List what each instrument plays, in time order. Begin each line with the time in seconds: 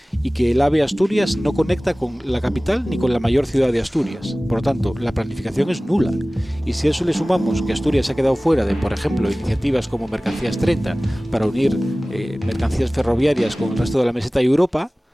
0.13 fingered electric bass D2, kick, closed hi-hat
0.34 closed hi-hat
0.52 closed hi-hat
0.72 fingered electric bass A1, closed hi-hat
0.91 snare, closed hi-hat
1.11 fm electric piano D3 G3 A3 C4 E4, closed hi-hat
1.29 fingered electric bass B1, kick, closed hi-hat
1.51 closed hi-hat
1.68 kick, closed hi-hat
1.90 closed hi-hat
2.08 closed hi-hat
2.28 fingered electric bass D2, closed hi-hat
2.46 snare, closed hi-hat
2.67 closed hi-hat
2.84 fm electric piano D3 F#3 A3 B3 F#4, closed hi-hat
3.06 closed hi-hat
3.24 fingered electric bass A1, kick, closed hi-hat
3.45 closed hi-hat
3.63 closed hi-hat
3.84 fingered electric bass E1, closed hi-hat
4.02 snare, closed hi-hat
4.22 fm electric piano C3 G3 A3 B3 E4, closed hi-hat
4.41 fingered electric bass A1, closed hi-hat
4.63 closed hi-hat
4.80 kick, closed hi-hat
5.02 closed hi-hat
5.20 closed hi-hat
5.40 closed hi-hat
5.59 snare, closed hi-hat
5.80 closed hi-hat
5.97 fingered electric bass E1, fm electric piano C3 G3 A3 B3 E4, closed hi-hat
6.18 closed hi-hat
6.36 fingered electric bass D2, string section D3 G3 C4 E4 A4, kick, closed hi-hat
6.57 closed hi-hat
6.75 closed hi-hat
6.96 fingered electric bass A1, closed hi-hat
7.15 snare, closed hi-hat
7.34 fm electric piano D3 G3 A3 C4 E4, closed hi-hat
7.53 fingered electric bass B1, kick, closed hi-hat
7.74 closed hi-hat
7.92 string section A3 B3 F#4, kick, closed hi-hat
8.13 closed hi-hat
8.31 closed hi-hat
8.52 fingered electric bass D2, closed hi-hat
8.70 snare, closed hi-hat
8.91 closed hi-hat
9.08 fm electric piano D3 F#3 A3 B3 F#4, closed hi-hat
9.30 closed hi-hat
9.48 fingered electric bass A1, string section C3 G3 E4, kick, closed hi-hat
9.69 closed hi-hat
9.87 closed hi-hat
10.08 fingered electric bass E1, closed hi-hat
10.26 snare, closed hi-hat
10.46 fm electric piano C3 G3 A3 B3 E4, closed hi-hat
10.65 fingered electric bass A1, kick, closed hi-hat
10.86 closed hi-hat
11.04 kick, closed hi-hat
11.25 closed hi-hat
11.43 closed hi-hat
11.63 fm electric piano C3 G3 A3 B3 E4, closed hi-hat
11.82 high tom
12.03 high tom
12.42 mid tom
12.60 fingered electric bass D2, string section D3 G3 C4 E4 A4, kick, closed hi-hat
12.81 closed hi-hat
12.99 closed hi-hat
13.19 fingered electric bass A1, closed hi-hat
13.38 snare, closed hi-hat
13.58 fm electric piano D3 G3 A3 C4 E4, closed hi-hat
13.76 fingered electric bass B1, kick, closed hi-hat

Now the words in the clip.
y que el AVE Asturias no conecta con la capital ni con la mayor ciudad de Asturias. Por lo tanto, la planificación es nula. Y si a eso le sumamos que Asturias ha quedado fuera de, por ejemplo, iniciativas como Mercancías 30 para unir eh, mercancías ferroviarias con el resto de la meseta y Europa,